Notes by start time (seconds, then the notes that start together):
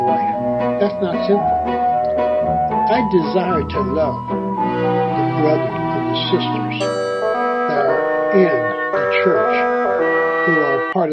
Already playing: G#2 G#5
0.07 B3 E4 B4
0.32 B1 B2 D#5
0.59 B3 F#4 B4
0.85 F#2
1.12 B3 F#4 B4 E5
1.32 G#5
1.37 D#2 F#5
1.66 B3 F#4 B4
1.90 D#2 D#5
2.17 B3 F#4 B4
2.44 D#2 F#5
2.71 A3 F#4 B4 A5
2.96 D#2 B5
3.23 A3 F#4 B4
3.49 E1 E2 E6
3.76 G3 E4 B4 C6
4.02 B2 B5
4.30 G3 E4 B4
4.57 B1 B2 F#3 D#4 B4 A5
4.83 G5
5.11 C2 C3 E3 E4 G4
5.40 E5
5.69 B1 B2 E3 E4 G4 B5
6.25 B3 D#4 F#4
6.54 A3
6.80 G3 E4 B4, triangle
7.22 A3
7.34 B3
7.76 G3
7.88 D#3 F#4
8.93 G3 E4 B4
9.35 A3
9.46 B3
9.86 G3
9.99 E3 G4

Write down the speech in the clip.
wife. That's not sinful. I desire to love the brethren and the sisters that are in the church who are part